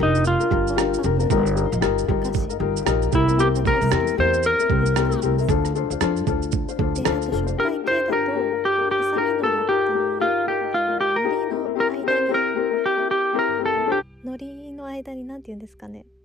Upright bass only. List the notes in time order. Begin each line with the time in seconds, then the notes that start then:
0.00 F1
0.51 G1
1.04 F1
1.30 G1
1.72 A#1
1.82 G1
2.09 G1
2.60 G1
2.87 A#1
3.13 C2
3.81 C2
3.92 E2
4.18 E2
4.70 C2
5.23 C2
5.49 D2
5.90 D2
6.00 F2
6.27 D2
6.79 D2
7.06 D2
7.32 F1